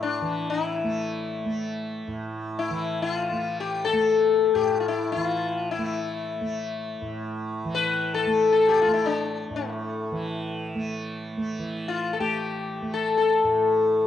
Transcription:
0.00 2.07 A2 medium
0.00 0.21 E3 medium
0.00 0.84 A3 medium
0.00 0.49 D4 medium
0.21 2.69 E3 medium
0.50 2.11 E4 medium
0.84 1.45 A3 medium
1.45 3.32 A3 medium
2.07 4.54 A2 medium
2.59 3.02 E4 medium
2.70 5.15 E3 medium
3.02 3.57 F4 medium
3.32 3.93 A3 soft
3.60 3.86 G4 medium
3.85 4.57 A4 medium
3.93 5.78 A3 medium
4.55 7.01 A2 medium
4.55 4.80 G4 medium
4.80 4.87 F4 medium
4.88 5.12 E4 medium
5.12 7.64 E3 medium
5.12 5.71 F4 medium
5.71 7.21 E4 medium
5.78 6.41 A3 medium
6.41 8.27 A3 medium
7.02 9.50 A2 medium
7.65 10.11 E3 medium
7.75 8.14 B4 medium
8.15 8.51 A4 medium
8.27 8.87 A3 medium
8.53 8.69 A4 medium
8.69 8.81 G4 medium
8.82 8.93 F4 medium
8.87 10.75 A3 medium
8.94 9.06 E4 medium
9.06 9.56 D4 medium
9.50 13.43 A2 medium
9.56 10.93 A3 medium
10.12 11.59 E3 medium
10.75 11.37 A3 medium
11.37 12.20 A3 medium
11.59 14.06 E3 medium
11.88 12.14 F4 medium
12.13 12.20 A4 medium
12.20 12.82 A3 soft
12.20 12.93 G4 medium
12.82 14.06 A3 medium
12.94 13.16 A4 medium
13.18 14.06 A4 medium
13.44 14.06 A2 medium

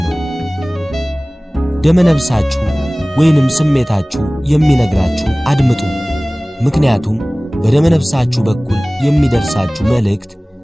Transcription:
0.00 0.12 G#5 medium
0.07 0.22 C#2 loud
0.07 0.45 E3 medium
0.07 0.45 B3 medium
0.07 0.45 C#4 medium
0.07 0.45 D#4 medium
0.07 0.45 G#4 medium
0.11 0.63 F#5 medium
0.39 0.83 F#2 loud
0.57 0.81 E3 medium
0.57 0.81 B3 medium
0.57 0.82 C#4 medium
0.57 0.82 D#4 medium
0.57 0.82 G#4 medium
0.62 0.77 D#5 medium
0.75 0.92 C#5 medium
0.90 1.18 C#2 medium
0.90 1.01 E3 medium
0.90 1.01 B3 medium
0.90 1.01 C#4 medium
0.90 1.02 D#4 medium
0.90 1.02 G#4 medium
0.90 1.01 E5 medium
1.54 1.95 C#2 medium
1.54 1.79 E3 loud
1.54 1.79 B3 loud
1.54 1.79 C#4 medium
1.54 1.79 D#4 loud
1.54 1.80 G#4 loud
1.89 1.95 D#4 soft
1.89 1.95 G#4 soft
2.01 2.17 C#2 medium
2.01 2.28 E3 medium
2.01 2.28 B3 medium
2.01 2.28 C#4 medium
2.01 2.28 D#4 medium
2.01 2.28 F#4 medium
2.01 2.32 D#5 medium
2.33 2.62 C#2 medium
2.33 2.70 C#5 medium
2.66 2.82 C#2 loud
2.66 3.05 D#3 medium
2.66 3.04 E3 medium
2.66 3.04 B3 medium
2.66 3.04 C#4 medium
2.66 3.05 F#4 loud
2.66 3.02 E5 medium
2.98 3.42 F#2 loud
2.98 3.97 D#5 medium
3.16 3.41 E3 medium
3.16 3.41 B3 medium
3.16 3.41 C#4 medium
3.16 3.41 D#4 medium
3.16 3.41 F#4 medium
3.49 3.77 C#2 medium
3.49 3.60 E3 medium
3.49 3.60 B3 medium
3.49 3.60 C#4 medium
3.49 3.60 D#4 medium
3.49 3.60 G#4 medium
4.13 4.54 C#2 medium
4.13 4.38 E3 loud
4.13 4.38 B3 loud
4.13 4.38 C#4 loud
4.13 4.38 D#4 medium
4.13 4.38 G#4 loud
4.46 4.53 D#4 soft
4.46 4.54 G#4 soft
4.60 4.77 C#2 medium
4.60 4.86 E3 medium
4.60 4.87 B3 medium
4.60 4.87 C#4 medium
4.60 4.87 D#4 medium
4.60 4.87 B4 medium
4.60 4.92 F#5 loud
4.92 5.21 D2 medium
4.92 5.58 F3 medium
4.92 5.58 C4 medium
4.92 5.58 D4 medium
4.92 5.58 E4 medium
4.92 5.58 A4 medium
4.92 5.27 E5 medium
5.26 5.42 D2 loud
5.26 5.61 G5 medium
5.58 6.02 G2 loud
5.58 6.56 F5 loud
5.74 6.00 F3 medium
5.74 6.00 C4 medium
5.74 6.00 D4 medium
5.74 6.00 E4 medium
5.74 6.00 B4 medium
6.07 6.37 D2 medium
6.07 6.19 F3 medium
6.07 6.19 C4 medium
6.07 6.19 D4 medium
6.07 6.20 E4 medium
6.07 6.20 A4 medium
6.22 6.31 E4 soft
6.22 6.32 C5 soft
6.72 7.14 D2 loud
6.72 6.97 F3 loud
6.72 6.97 C4 loud
6.72 6.98 D4 loud
6.72 6.98 E4 loud
6.72 6.98 G4 loud
7.04 7.12 E4 soft
7.04 7.13 C5 soft
7.18 7.36 D2 medium
7.18 7.45 F3 medium
7.18 7.46 C4 medium
7.18 7.46 D4 medium
7.18 7.46 E4 medium
7.18 7.46 B4 loud
7.52 7.81 F#2 loud
7.52 8.18 F#3 medium
7.52 8.18 A3 medium
7.52 8.18 C#4 medium
7.52 8.18 E4 medium
7.52 8.18 G#4 medium
7.86 8.01 F#2 loud
8.18 8.62 B2 loud
8.36 8.60 F#3 medium
8.36 8.61 A3 medium
8.36 8.61 C#4 medium
8.36 8.61 E4 medium
8.36 8.61 B4 medium
8.68 8.97 F#2 medium
8.68 8.79 F#3 medium
8.68 8.79 A3 medium
8.68 8.80 C#4 medium
8.68 8.80 E4 medium
8.68 8.80 B4 medium
8.68 8.85 G#5 medium
8.84 9.05 F#5 medium
9.03 9.19 E5 medium
9.16 9.32 D#2 medium
9.16 9.36 F5 medium
9.34 9.75 D#2 loud
9.34 9.58 F3 medium
9.34 9.58 C4 medium
9.34 9.58 C#4 medium
9.34 9.58 D#4 medium
9.34 9.58 G4 loud
9.34 9.49 G5 loud
9.48 9.70 D#5 medium
9.66 9.73 D#4 soft
9.66 9.74 F4 soft
9.66 9.82 C5 medium
9.81 9.97 D#2 medium
9.81 9.98 F3 medium
9.81 9.98 C4 medium
9.81 9.98 C#4 medium
9.81 9.98 D#4 medium
9.81 9.98 A#4 medium
9.81 9.98 C#5 loud

